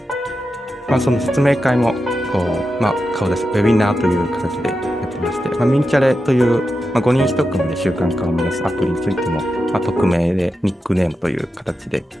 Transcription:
0.10 grand piano B4
0.88 upright piano B1 F#2 B3 D#4 F#4 A#4, grand piano D#5
1.28 grand piano C#5
1.67 upright piano B3 D#4 F#4 B4
2.06 grand piano B4
2.45 upright piano B3 D#4 F#4 D#5
2.85 grand piano A#4
3.24 upright piano B3 D#4 F#4 A#4
3.64 upright piano G#1 D#2 B3 D#4 G#4 A#4, grand piano G#4
4.03 grand piano A#4
4.64 grand piano F#4
4.82 upright piano B3 D#4 G#4 A#4
5.23 grand piano G#4
5.62 upright piano B3 D#4 G#4 C#5
6.40 upright piano B3 D#4 G#4 B4, grand piano B4
7.19 upright piano B1 F#2 B3 D4 F#4 A#4, grand piano D#5
7.25 upright piano D#4
7.59 grand piano C#5
7.98 upright piano B3 D#4 F#4 B4
8.38 grand piano B4
8.77 upright piano B3 D#4 F#4
9.18 grand piano A#4
9.56 upright piano B3 D#4 F#4 A#4
9.95 upright piano G#1 D#2 B3 D#4 G#4 A#4, grand piano G#4

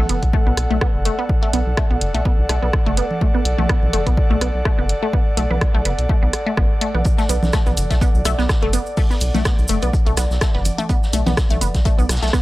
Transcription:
Already playing: analog synth pad B3 A4 D5 F#5
0.09 analog synth bass F#1, synth arpeggio sound B3, closed hi-hat
0.23 analog synth bass B1, kick, closed hi-hat
0.33 synth arpeggio sound A3, kick
0.47 analog synth bass B1, synth arpeggio sound B3
0.57 analog synth bass B1, cross-stick, closed hi-hat
0.71 analog synth bass B1, synth arpeggio sound A3
0.81 synth arpeggio sound B3, kick, cross-stick
0.95 analog synth bass F#1
1.05 synth arpeggio sound A3, closed hi-hat
1.19 synth arpeggio sound B3
1.29 kick
1.43 synth arpeggio sound A3
1.53 analog synth bass B1, synth arpeggio sound B3, closed hi-hat
1.67 analog synth bass B1
1.77 synth arpeggio sound A3, kick, cross-stick, closed hi-hat
1.91 analog synth bass B1, synth arpeggio sound B3
2.01 analog synth bass F#1, closed hi-hat
2.14 analog synth bass B1, synth arpeggio sound A3, closed hi-hat
2.25 synth arpeggio sound B3, kick
2.39 analog synth bass B1
2.49 analog synth bass B1, synth arpeggio sound A3, cross-stick, closed hi-hat
2.62 analog synth bass B1, synth arpeggio sound B3
2.73 kick, cross-stick
2.86 analog synth bass F#1, synth arpeggio sound A3
2.97 synth arpeggio sound B3, closed hi-hat
3.11 high conga
3.21 synth arpeggio sound A3, kick
3.35 synth arpeggio sound B3
3.45 analog synth bass B1, closed hi-hat
3.58 analog synth bass B1, synth arpeggio sound A3, high conga
3.69 synth arpeggio sound B3, kick, cross-stick, closed hi-hat
3.83 analog synth bass B1, high conga
3.93 analog synth bass F#1, synth arpeggio sound A3, closed hi-hat
4.06 analog synth bass B1, synth arpeggio sound B3, kick, closed hi-hat
4.17 kick
4.30 analog synth bass B1, synth arpeggio sound A3
4.41 analog synth bass B1, synth arpeggio sound B3, cross-stick, closed hi-hat
4.55 analog synth bass B1
4.65 synth arpeggio sound A3, kick, cross-stick
4.79 analog synth bass F#1, synth arpeggio sound B3
4.89 closed hi-hat
5.03 synth arpeggio sound A3
5.13 synth arpeggio sound B3, kick
5.37 analog synth bass B1, synth arpeggio sound A3, closed hi-hat
5.51 analog synth bass B1, synth arpeggio sound B3, high conga
5.61 kick, cross-stick, closed hi-hat
5.74 analog synth bass B1, synth arpeggio sound A3
5.85 analog synth bass F#1, synth arpeggio sound B3, closed hi-hat
5.99 analog synth bass B1, closed hi-hat
6.09 synth arpeggio sound A3, kick
6.23 analog synth bass B1, synth arpeggio sound B3
6.33 cross-stick, closed hi-hat
6.46 synth arpeggio sound A3
6.57 analog synth bass A1, synth arpeggio sound B3, kick, cross-stick
6.81 synth arpeggio sound A3, closed hi-hat
6.94 analog synth bass B1, synth arpeggio sound B3, high conga
7.05 synth texture D5, kick, cabasa, shaker
7.18 synth arpeggio sound A3, snare, cabasa
7.29 analog synth bass B1, synth arpeggio sound B3, closed hi-hat, cabasa, shaker
7.43 analog synth bass B1, snare, high conga, low conga, cabasa
7.53 synth arpeggio sound A3, kick, cross-stick, snare, closed hi-hat, cabasa, shaker
7.66 analog synth bass B1, synth arpeggio sound B3, high conga, cabasa
7.77 analog synth bass F#1, closed hi-hat, cabasa, shaker
7.91 analog synth bass B1, synth arpeggio sound A3, kick, snare, closed hi-hat, cabasa
8.01 synth arpeggio sound B3, kick, cabasa, shaker
8.15 analog synth bass B1, cabasa
8.25 analog synth bass B1, synth arpeggio sound A3, cross-stick, closed hi-hat, cabasa, shaker
8.39 analog synth bass B1, synth arpeggio sound B3, snare, cabasa
8.49 kick, cross-stick, snare, cabasa, shaker
8.62 analog synth bass F#1, synth arpeggio sound A3
8.73 synth arpeggio sound B3, closed hi-hat, cabasa, shaker
8.86 cabasa
8.97 synth arpeggio sound A3, kick, open hi-hat, cabasa
9.10 synth arpeggio sound B3, snare, cabasa
9.21 analog synth bass B1, closed hi-hat, cabasa, shaker
9.35 analog synth bass B1, synth arpeggio sound A3, snare, low conga, cabasa
9.45 synth arpeggio sound B3, kick, cross-stick, snare, closed hi-hat, cabasa, shaker
9.59 analog synth bass B1, cabasa
9.68 analog synth bass F#1, synth arpeggio sound A3, closed hi-hat, cabasa, shaker
9.82 analog synth bass B1, synth arpeggio sound B3, closed hi-hat, cabasa
9.93 kick, cabasa, shaker
10.06 analog synth bass B1, synth arpeggio sound A3, cabasa
10.17 analog synth bass B1, synth arpeggio sound B3, cross-stick, snare, closed hi-hat, cabasa, shaker
10.30 analog synth bass B1, snare, cabasa
10.41 synth arpeggio sound A3, kick, cross-stick, snare, cabasa, shaker
10.54 analog synth bass F#1, synth arpeggio sound B3, snare
10.65 closed hi-hat, low conga, cabasa, shaker
10.78 synth arpeggio sound A3, high conga, cabasa
10.89 synth arpeggio sound B3, kick, cabasa, shaker
11.03 snare, cabasa
11.13 analog synth bass B1, synth arpeggio sound A3, closed hi-hat, cabasa, shaker
11.26 analog synth bass B1, synth arpeggio sound B3, snare, high conga, low conga, cabasa
11.37 kick, cross-stick, snare, closed hi-hat, cabasa, shaker
11.50 analog synth bass B1, synth arpeggio sound A3, high conga, cabasa
11.61 analog synth bass F#1, synth arpeggio sound B3, closed hi-hat, cabasa, shaker
11.75 analog synth bass B1, kick, snare, closed hi-hat, cabasa
11.85 synth arpeggio sound A3, kick, cabasa, shaker
11.98 analog synth bass B1, synth arpeggio sound B3, cabasa
12.09 analog synth bass B1, cross-stick, snare, closed hi-hat, cabasa, shaker
12.16 snare, shaker
12.22 analog synth bass B1, synth arpeggio sound A3, snare, cabasa, shaker
12.27 snare, shaker
12.33 synth arpeggio sound B3, kick, cross-stick, snare, cabasa

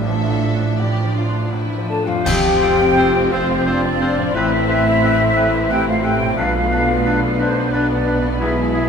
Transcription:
Already playing: double bass section A1, cello section A2, harp A2 F3 D4
0.00 harp A4, violin section E5
0.05 grand piano A1, viola section F3 D4, violin section D4 A4
0.30 grand piano A2
0.55 grand piano D4
0.78 grand piano A2, viola section F3 D4, violin section G4 D5
1.04 grand piano F3
1.15 violin section F4
1.29 grand piano D4
1.51 grand piano A2, violin section E4
1.78 grand piano F3
1.88 violin section D4, french horn section A4, flute section A5
2.03 grand piano D4, french horn section F4
2.07 harp F2, flute section F5
2.12 harp C4
2.16 harp F4
2.21 harp G4, french horn section G4, oboe C5
2.25 double bass section F1, cello section F2, grand piano F2, violin section C4 F4, viola section C4, clarinet C4, flute section G5, concert bass drum, crash
2.45 grand piano G4
2.61 clarinet C4, grand piano F4, oboe C5
2.81 grand piano C4
2.97 clarinet C4, grand piano F4, oboe C5
3.17 grand piano C4
3.32 clarinet C4, french horn section C4, grand piano F4, oboe C5, flute section C5
3.51 grand piano G4
3.66 clarinet C4, french horn section D4, grand piano F4, oboe C5, flute section D5
3.85 grand piano C4
4.01 clarinet C4, grand piano F4, oboe C5
4.18 harp A2, grand piano C4
4.22 harp C4
4.27 harp E4
4.31 french horn section E4, violin section E4, harp B5
4.35 double bass section A1, grand piano A1, cello section A2, viola section A3, clarinet C4, oboe B4, flute section E5
4.53 grand piano B4
4.69 clarinet C4, grand piano E4, oboe B4
4.86 grand piano C4
5.02 clarinet C4, grand piano E4, oboe B4
5.21 grand piano C4
5.36 clarinet C4, grand piano E4, oboe B4
5.55 grand piano B4
5.70 clarinet C4, grand piano E4, french horn section G4, oboe B4, flute section G5
5.88 grand piano C4, french horn section F4, flute section F5
6.03 clarinet C4, grand piano E4, french horn section G4, oboe B4, flute section G5
6.20 harp B2, grand piano C4
6.29 harp D4
6.33 violin section D4, french horn section F4, oboe B4, harp D5
6.38 double bass section B1, grand piano B1, cello section B2, violin section B3, clarinet D4, flute section F5
6.56 grand piano B4
6.72 clarinet D4, grand piano D4, oboe B4
6.91 grand piano B3
7.05 clarinet D4, grand piano D4, oboe B4
7.25 grand piano B3
7.38 french horn section D4, clarinet D4, grand piano D4, oboe B4, flute section C5
7.58 grand piano B4
7.73 clarinet D4, french horn section D4, grand piano D4, oboe B4, flute section D5
7.91 grand piano B3
8.07 clarinet D4, grand piano D4, oboe B4
8.23 harp B2, grand piano B3
8.27 harp B3
8.32 harp E4
8.36 harp G#4, flute section E5
8.40 grand piano B1, viola section G#3, clarinet E4, french horn section E4, violin section E4, oboe G#4
8.58 grand piano G#4
8.74 clarinet E4, grand piano E4, oboe G#4

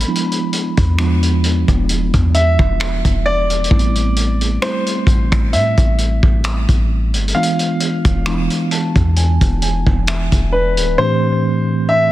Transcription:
Already playing: grand piano B5
0.00 closed hi-hat
0.07 tine electric piano F3 G3 B3 D4 E4
0.14 tine electric piano G#3, closed hi-hat
0.32 closed hi-hat
0.53 closed hi-hat
0.77 808-style bass E2, kick, closed hi-hat
0.98 tine electric piano F3 G#3 B3 D4 F4, finger snap, closed hi-hat
1.23 closed hi-hat
1.44 closed hi-hat
1.68 808-style bass E1, kick, closed hi-hat
1.89 closed hi-hat
2.14 808-style bass E2, kick, closed hi-hat
2.34 grand piano E5, closed hi-hat
2.59 808-style bass E1, kick
2.80 finger snap, closed hi-hat
3.05 808-style bass E1, kick, closed hi-hat
3.26 grand piano D5
3.50 closed hi-hat
3.64 closed hi-hat
3.71 808-style bass A1, tine electric piano G3 A3 B3 C4 E4, kick
3.79 closed hi-hat
3.95 closed hi-hat
4.16 closed hi-hat
4.41 closed hi-hat
4.62 tine electric piano G3 A3 C4 E4, grand piano C5, finger snap, closed hi-hat
4.86 closed hi-hat
5.07 808-style bass A1, kick, closed hi-hat
5.32 finger snap, kick, closed hi-hat
5.53 808-style bass A2, grand piano E5, closed hi-hat
5.77 808-style bass A1, kick, closed hi-hat
5.98 closed hi-hat
6.23 808-style bass A1, kick
6.44 finger snap, closed hi-hat
6.69 808-style bass A1, kick, closed hi-hat
7.14 808-style bass G1, closed hi-hat
7.28 closed hi-hat
7.34 tine electric piano E3 G#3 B3 D4 F4, grand piano F5
7.43 closed hi-hat
7.59 closed hi-hat
7.80 closed hi-hat
8.05 808-style bass E1, kick, closed hi-hat
8.25 tine electric piano E3 G#3 B3 D4 E4, finger snap, closed hi-hat
8.50 closed hi-hat
8.71 tine electric piano A5, closed hi-hat
8.95 808-style bass E2, kick, closed hi-hat
9.16 tine electric piano G#5, closed hi-hat
9.41 808-style bass E1, kick, closed hi-hat
9.62 tine electric piano G#5, closed hi-hat
9.87 808-style bass E1, kick
10.07 tine electric piano E5, finger snap, closed hi-hat
10.32 808-style bass E1, kick, closed hi-hat
10.52 grand piano B4, tine electric piano D5
10.77 808-style bass D1, closed hi-hat
10.98 tine electric piano A2 E3 A3 C4 D4 G4, grand piano C5
11.89 grand piano E5

